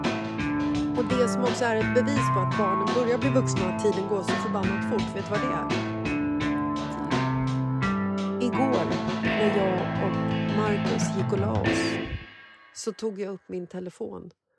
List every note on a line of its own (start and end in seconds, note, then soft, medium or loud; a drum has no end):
0.00 0.36 A1 medium
0.00 0.38 A2 loud
0.00 9.19 C3 medium
0.00 9.20 E3 medium
0.00 9.20 A3 medium
0.00 9.20 E4 medium
0.00 9.20 A4 medium
0.00 closed hi-hat medium
0.05 snare loud
0.23 snare soft
0.39 1.06 D2 medium
0.39 1.08 D3 medium
0.39 kick loud
0.39 closed hi-hat medium
0.59 snare soft
0.75 kick loud
0.75 closed hi-hat medium
0.94 snare soft
1.10 1.42 G2 medium
1.10 1.44 G3 loud
1.10 kick loud
1.10 closed hi-hat medium
1.45 1.78 A1 medium
1.45 1.73 A2 medium
1.45 snare loud
1.45 closed hi-hat medium
1.81 2.14 A1 medium
1.81 2.15 A2 medium
1.81 kick loud
1.81 closed hi-hat medium
2.16 2.49 C2 loud
2.16 2.50 C3 loud
2.16 kick loud
2.16 closed hi-hat loud
2.51 3.18 A1 medium
2.51 3.21 A2 loud
2.51 closed hi-hat medium
2.87 snare loud
2.87 closed hi-hat medium
3.06 snare soft
3.21 3.55 C2 medium
3.21 3.56 C3 loud
3.21 kick loud
3.21 closed hi-hat medium
3.56 4.24 A1 loud
3.56 4.27 A2 loud
3.56 kick loud
3.56 closed hi-hat loud
3.92 closed hi-hat medium
3.92 low conga medium
4.28 4.61 G1 medium
4.28 4.63 G2 loud
4.28 snare loud
4.28 closed hi-hat medium
4.46 high conga medium
4.63 4.96 A1 medium
4.63 4.98 A2 loud
4.63 kick loud
4.63 snare soft
4.63 closed hi-hat medium
4.63 low conga medium
4.98 5.32 A1 medium
4.98 5.28 A2 medium
4.98 kick medium
4.98 closed hi-hat medium
5.18 snare soft
5.34 5.68 D2 medium
5.34 5.69 D3 medium
5.34 closed hi-hat medium
5.70 6.03 A1 medium
5.70 6.04 A2 loud
5.70 snare loud
5.70 closed hi-hat medium
5.87 high conga medium
6.05 6.38 D2 medium
6.05 6.39 D3 loud
6.05 kick loud
6.05 closed hi-hat medium
6.05 high conga medium
6.05 low conga medium
6.23 high conga medium
6.40 7.08 D2 loud
6.40 7.10 D3 loud
6.40 kick medium
6.40 closed hi-hat medium
6.76 snare soft
6.76 closed hi-hat medium
6.76 low conga medium
7.10 7.79 C2 medium
7.10 7.81 C3 loud
7.10 snare loud
7.10 closed hi-hat medium
7.30 high conga medium
7.47 closed hi-hat medium
7.47 low conga medium
7.82 8.50 G2 medium
7.82 8.52 G3 medium
7.82 kick loud
7.82 closed hi-hat loud
7.82 low conga soft
8.18 closed hi-hat medium
8.53 9.20 A1 medium
8.53 9.22 A2 loud
8.53 high tom medium
8.53 high conga medium
8.71 snare medium
8.71 high conga medium
8.89 snare medium
8.89 low conga medium
9.06 snare medium
9.06 low conga medium
9.23 11.53 A1 loud
9.23 11.64 A2 medium
9.23 11.53 E3 medium
9.23 11.65 E3 medium
9.23 11.53 A3 medium
9.23 11.66 A3 medium
9.23 11.53 C4 medium
9.23 11.67 C4 loud
9.23 11.53 A4 medium
9.23 11.52 C5 medium
9.23 kick loud
9.23 crash medium
9.23 high conga medium
9.27 11.68 E4 loud
9.60 kick medium
9.60 crash soft
9.78 crash soft
9.95 kick medium
9.95 crash soft
10.13 crash soft
10.31 kick medium
10.31 crash soft
10.48 crash medium
10.66 kick medium
10.66 crash medium
10.85 snare medium
11.01 high tom loud
11.19 mid tom loud
11.37 mid tom medium
11.55 floor tom loud
11.64 11.95 A1 medium
11.64 11.97 A2 loud
11.64 11.95 E3 medium
11.64 11.98 E3 medium
11.64 11.95 A3 medium
11.64 11.98 A3 medium
11.64 11.95 C4 medium
11.64 11.98 C4 loud
11.64 11.99 E4 medium
11.64 11.95 A4 medium
11.64 11.96 C5 medium
11.64 kick loud
11.64 snare loud
11.64 crash loud